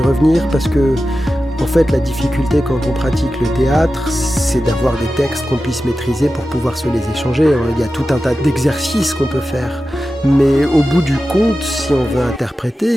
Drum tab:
CC |----------------|----------------|x---------------|----------------|
HH |x-xxx-x-x-x-x-x-|x-xxx-x-x-x-xxx-|----------------|----------------|
BD |o---o---o---o---|o---o---o---o---|----------------|----------------|

CC |----------------|
HH |----------------|
BD |----------------|